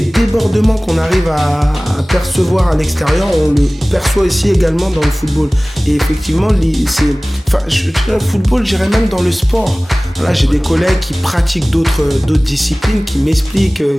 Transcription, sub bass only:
0.28 0.36 F2 medium
0.40 0.56 F2 medium
0.88 1.05 D#2 medium
1.37 1.54 F2 loud
1.86 2.03 F2 loud
2.23 2.31 F2 medium
2.35 2.51 F2 medium
2.84 3.00 D#2 medium
3.32 3.49 C2 loud
3.81 3.98 C2 loud
4.18 4.26 C2 medium
4.30 4.46 C2 medium
4.79 4.95 A#1 medium
5.28 5.44 C2 loud
5.76 5.93 C2 loud
6.14 6.21 C2 medium
6.25 6.42 C2 medium
6.74 6.90 A#1 medium
7.23 7.39 C2 loud
7.72 7.88 F2 loud
8.09 8.16 F2 medium
8.20 8.37 F2 medium
8.69 8.86 D#2 loud
9.18 9.34 F2 loud
9.67 9.83 F2 loud
10.04 10.11 F2 medium
10.15 10.32 F2 medium
10.64 10.81 D#2 medium
11.13 11.29 F2 loud
11.62 11.78 C2 loud
11.99 12.07 C2 medium
12.11 12.27 C2 medium
12.59 12.76 A#1 medium
13.08 13.25 C2 loud
13.57 13.73 C2 loud

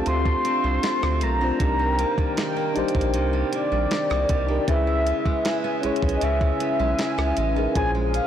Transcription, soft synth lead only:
0.08 1.25 C6 loud
1.23 2.76 A#5 loud
3.54 4.65 D5 loud
4.69 5.80 E5 loud
6.16 6.25 D#5 medium
6.23 7.76 E5 loud
7.77 7.91 G#5 loud
8.15 8.27 F5 loud

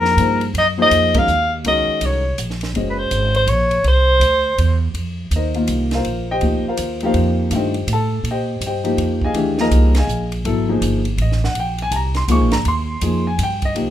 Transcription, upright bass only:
0.00 0.16 F2 medium
0.17 0.53 G2 medium
0.54 0.90 F#2 medium
0.91 1.27 F2 medium
1.28 1.64 D#2 medium
1.65 1.86 C#2 medium
1.88 muted upright bass stroke soft
2.01 2.37 C2 medium
2.38 2.73 A#1 medium
2.74 3.10 F#1 medium
3.11 3.46 G#1 medium
3.47 3.83 A#1 medium
3.84 4.19 C2 medium
4.20 4.56 D2 medium
4.58 4.93 E2 medium
4.94 5.30 F2 medium
5.31 5.67 D#2 medium
5.68 6.04 C2 medium
6.06 6.41 A#1 medium
6.42 6.63 D2 medium
6.65 muted upright bass stroke soft
6.78 7.13 D#2 medium
7.14 7.50 F2 medium
7.51 7.87 G2 medium
7.87 8.23 A2 medium
8.24 8.60 A#2 medium
8.61 8.97 G2 medium
8.97 9.33 F2 medium
9.34 9.70 D#2 medium
9.71 10.07 C2 medium
10.07 10.44 A#1 medium
10.45 10.81 G#1 medium
10.81 11.17 G1 medium
11.17 11.54 A1 medium
11.54 11.90 A#1 medium
11.91 12.27 C2 medium
12.28 12.41 C#2 loud
12.41 12.53 A#1 medium
12.54 12.65 G#1 medium
12.65 13.01 D#2 medium
13.02 13.38 F2 medium
13.38 13.74 G2 medium
13.75 13.90 C2 medium

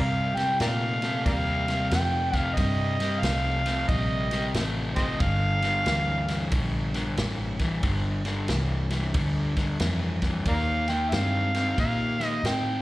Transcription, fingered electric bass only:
0.00 0.34 C3 medium
0.36 muted fingered electric bass stroke soft
0.60 1.24 A#2 medium
1.26 1.90 D#2 medium
1.92 2.55 F2 medium
2.57 3.21 G2 medium
3.22 3.87 C2 medium
3.89 4.53 A#1 medium
4.54 5.18 A1 medium
5.21 5.84 G1 medium
5.86 6.50 D2 medium
6.52 7.16 A#1 medium
7.18 7.82 A1 medium
7.84 8.47 G1 medium
8.49 9.13 C2 medium
9.15 9.79 D2 medium
9.80 10.44 F2 medium
10.46 11.10 D#2 medium
11.12 11.76 G2 medium
11.78 12.42 A#2 medium
12.43 12.81 A2 medium

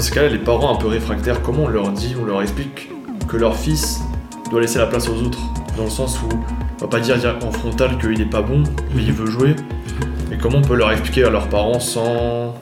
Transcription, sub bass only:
0.00 0.36 C#2 medium
0.43 0.65 C#2 loud
0.74 1.75 C#2 loud
2.46 2.59 B1 medium
3.21 4.22 B1 loud
4.94 5.31 B1 medium
5.38 5.60 B1 medium
5.68 6.69 B1 loud
7.41 7.87 B1 medium
7.85 8.07 D#2 medium
8.16 9.17 C#2 loud
9.89 10.26 C#2 medium
10.32 10.54 C#2 loud
10.63 11.64 C#2 loud

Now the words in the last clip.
ce cas-là, les parents un peu réfractaires, comment on leur dit, on leur explique que leur fils doit laisser la place aux autres? Dans le sens où, on va pas dire dire en frontal qu'il n'est pas bon, mais il veut jouer. Mais comment on peut leur expliquer à leurs parents sans,